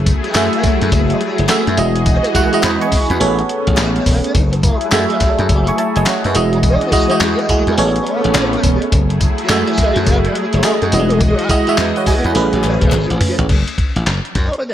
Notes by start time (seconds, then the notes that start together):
Already playing: F#1 F#3 A3 E4 G#4
0.06 kick, closed hi-hat, tambourine
0.24 closed hi-hat
0.35 F#2 A3 F#4 G#4 E5, snare, clap, closed hi-hat, tambourine
0.53 closed hi-hat
0.63 muted slap bass stroke, kick, snare, closed hi-hat, tambourine
0.81 F#2, closed hi-hat
0.92 F#1, kick, closed hi-hat, tambourine
1.10 closed hi-hat
1.21 closed hi-hat
1.38 F#1, closed hi-hat
1.49 A3 F#4 G#4 E5, snare, clap, closed hi-hat, tambourine
1.67 F#2, closed hi-hat
1.77 E1 E3 G#3 E4 F#4 D#5, closed hi-hat, tambourine
1.96 closed hi-hat
2.06 kick, closed hi-hat, tambourine
2.24 closed hi-hat
2.35 G#3 E4 F#4 F#5, kick, closed hi-hat, tambourine
2.53 G#3 E4 F#4 D#5, closed hi-hat
2.63 E2 F#5 B5, snare, clap, closed hi-hat, tambourine
2.81 G#5 C#6, closed hi-hat
2.92 muted slap bass stroke, kick, open hi-hat, tambourine
3.10 E2 F#5 B5, closed hi-hat
3.20 A1 A3 B3 C#4 G#4 A4 C#5, closed hi-hat, tambourine
3.39 closed hi-hat
3.49 closed hi-hat
3.67 A1, kick, closed hi-hat
3.77 A1, snare, clap, closed hi-hat, tambourine
3.96 closed hi-hat
4.06 E1, kick, open hi-hat, tambourine
4.24 closed hi-hat
4.35 F#1 F#3 A3 E4 G#4, kick, closed hi-hat, tambourine
4.53 closed hi-hat
4.63 kick, closed hi-hat, tambourine
4.81 closed hi-hat
4.92 F#2 A3 F#4 G#4 E5, snare, clap, closed hi-hat, tambourine
5.10 closed hi-hat
5.20 muted slap bass stroke, kick, snare, closed hi-hat, tambourine
5.39 F#2, closed hi-hat
5.49 F#1, kick, closed hi-hat, tambourine
5.67 G#5 C#6, closed hi-hat
5.78 E5 A5, closed hi-hat
5.96 F#1 D#5 G#5, closed hi-hat
6.06 C#5 F#5, snare, clap, closed hi-hat, tambourine
6.24 F#2 B4 E5, closed hi-hat
6.35 E1 E3 G#3 E4 F#4 D#5, closed hi-hat, tambourine
6.53 closed hi-hat
6.63 kick, closed hi-hat, tambourine
6.81 closed hi-hat
6.92 G#3 E4 F#4 D#5, kick, closed hi-hat, tambourine
7.10 G#3 E4 F#4 D#5, closed hi-hat
7.21 E2, snare, clap, closed hi-hat, tambourine
7.39 closed hi-hat
7.49 G#3 E4 F#4 G#4, muted slap bass stroke, kick, closed hi-hat, tambourine
7.67 E2, closed hi-hat
7.77 A1 A3 B3 C#4 G#4 A4 C#5, closed hi-hat, tambourine
7.96 closed hi-hat
8.07 closed hi-hat
8.24 A1, closed hi-hat
8.35 A1, snare, clap, closed hi-hat, tambourine
8.53 closed hi-hat
8.63 E1, kick, closed hi-hat, tambourine
8.82 closed hi-hat
8.92 F#1 F#3 A3 E4 G#4, kick, closed hi-hat, tambourine
9.10 closed hi-hat
9.21 kick, closed hi-hat, tambourine
9.38 closed hi-hat
9.49 F#2 A3 F#4 G#4 E5, snare, clap, closed hi-hat, tambourine
9.67 closed hi-hat
9.78 muted slap bass stroke, kick, snare, closed hi-hat, tambourine
9.96 F#2, closed hi-hat
10.06 F#1, kick, closed hi-hat, tambourine
10.25 closed hi-hat
10.35 closed hi-hat
10.53 F#1, closed hi-hat
10.63 A3 F#4 G#4 D#5, snare, clap, closed hi-hat, tambourine
10.82 F#2, closed hi-hat
10.92 E1 E3 G3 E4 F#4 D#5, closed hi-hat, tambourine
10.99 G#3
11.10 closed hi-hat
11.21 kick, closed hi-hat, tambourine
11.39 closed hi-hat
11.49 G#3 E4 F#4 D#5, kick, closed hi-hat, tambourine
11.67 G#3 E4 F#4 E5, closed hi-hat
11.78 E2 B4 E5, snare, clap, closed hi-hat, tambourine
11.96 C#5 F#5, closed hi-hat
12.06 D#5 G#5, muted slap bass stroke, kick, open hi-hat, tambourine
12.24 E2 F#5 B5, closed hi-hat
12.35 A1 A3 C#4 G#4 B4, closed hi-hat, tambourine
12.53 A1, closed hi-hat
12.64 A1, clap, closed hi-hat
12.81 E1, kick, closed hi-hat
12.92 G#1, clap, closed hi-hat, high tom
13.10 A1, closed hi-hat
13.21 mid tom, open hi-hat
13.39 A1, closed hi-hat, floor tom
13.49 F#1, kick, closed hi-hat, crash
13.68 closed hi-hat
13.78 kick, closed hi-hat
13.96 A1, closed hi-hat
14.06 F#1, snare, clap, closed hi-hat
14.25 closed hi-hat
14.35 F#2, kick, snare, closed hi-hat
14.53 closed hi-hat